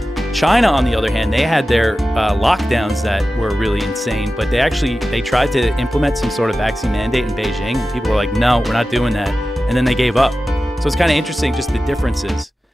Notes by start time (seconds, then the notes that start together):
Already playing: F4
0.02 closed hi-hat
0.17 G1 B3 D4 G4, snare, clap, closed hi-hat
0.47 G1 B3 D4 G4 C5, open hi-hat
0.62 closed hi-hat
0.77 D2 A3 D4 F4, kick, closed hi-hat
1.08 A3 D4 F4 B4, kick, closed hi-hat
1.23 D2, closed hi-hat
1.38 A3 D4 F4, snare, clap, closed hi-hat
1.68 D2 A3 D4 F4 A4, closed hi-hat
1.84 closed hi-hat
1.99 D2 A3 D4 F4, kick, closed hi-hat
2.29 D2 A3 D4 F4, kick, closed hi-hat
2.44 closed hi-hat
2.59 D2 A3 D4 E4, snare, clap, closed hi-hat
2.90 D2 A3 D4 F4 C5, open hi-hat
3.05 closed hi-hat
3.20 G1 B3 D4 G4 B4, kick, closed hi-hat
3.50 B3 D4 G4 B4, kick, closed hi-hat
3.65 G1, closed hi-hat
3.80 B3 D4 G4, snare, clap, closed hi-hat
4.11 G1 B3 D4 G4, closed hi-hat
4.26 closed hi-hat
4.41 G1 B3 D4 G4, kick, closed hi-hat
4.71 G1 B3 D4 F4 G4, kick, closed hi-hat
4.87 closed hi-hat
5.02 G1 B3 D4 G4, snare, clap, closed hi-hat
5.32 G1 B3 D4 G4 B4, open hi-hat
5.47 closed hi-hat
5.62 F1 C4 F4 A4, kick, closed hi-hat
5.93 C4 F4 A4, kick, closed hi-hat
6.08 F1, closed hi-hat
6.23 C4 F4 A4, snare, clap, closed hi-hat
6.53 F1 C4 F4 G4 A4, closed hi-hat
6.69 closed hi-hat
6.83 F1 C4 F4 A4, kick, closed hi-hat
7.14 F1 C4 F4 B4, closed hi-hat
7.29 closed hi-hat
7.44 F1 C4 F4 G4 A4, snare, clap, closed hi-hat
7.74 F1 C4 F4 A4, open hi-hat
7.90 closed hi-hat
8.05 G1 D4 G4 B4, kick, closed hi-hat
8.35 D4 G4 B4, kick, closed hi-hat
8.50 G1 C5, closed hi-hat
8.65 D4 G4 B4, snare, clap, closed hi-hat
8.96 G1 D4 G4 B4 D5, closed hi-hat
9.11 closed hi-hat
9.26 G1 D4 G4 B4, kick, closed hi-hat
9.56 G1 D4 G4 B4, kick, closed hi-hat
9.71 closed hi-hat
9.86 G1 D4 G4 B4, snare, clap, closed hi-hat
10.17 G1 D4 G4 B4 C5, open hi-hat
10.32 closed hi-hat
10.47 D2 D4 F4 A4 B4, kick, closed hi-hat
10.78 D4 F4 A4, kick, closed hi-hat
10.93 D2 A4, closed hi-hat
11.08 D4 F4 A4, snare, clap, closed hi-hat
11.38 D2 D4 F4 A4, closed hi-hat
11.54 G4, closed hi-hat
11.68 D2 D4 F4 A4, kick, closed hi-hat
11.99 D2 D4 F4 B4, kick, closed hi-hat
12.14 closed hi-hat
12.29 D2 D4 F4 A4, snare, clap, closed hi-hat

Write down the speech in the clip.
China, on the other hand, they had their uh, lockdowns that were really insane, but they actually they tried to implement some sort of vaccine mandate in Beijing, and people were like, "No, we're not doing that," and then they gave up. So it's kind of interesting, just the differences